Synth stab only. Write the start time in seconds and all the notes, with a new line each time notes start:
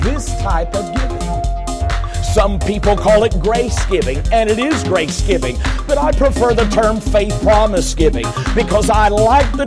0.73 C4 F4 G#4 D#5
1.10 C4 F4 G#4 G#5
1.20 C4 F4 G#4 D#5
1.67 C4 F4 G#4 D#5
2.61 C4 F4 G#4 D#5
2.97 C4 F4 G#4 D#5
3.55 C4 F4 G#4 D#5
4.72 C4 F4 G#4 D#5
4.85 C4 F4 G#4 D#5
5.42 C4 F4 G#4 D#5
6.36 C4 F4 G#4 D#5
6.72 C4 F4 G#4 D#5
7.30 C4 F4 G#4 D#5
8.24 C4 F4 G#4 D#5
8.60 C4 F4 G#4 G#5
8.70 C4 F4 G#4 D#5
9.17 C4 F4 G#4 D#5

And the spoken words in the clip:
this type of giving. Some people call it grace giving, and it is grace giving. But I prefer the term faith promise giving because I like the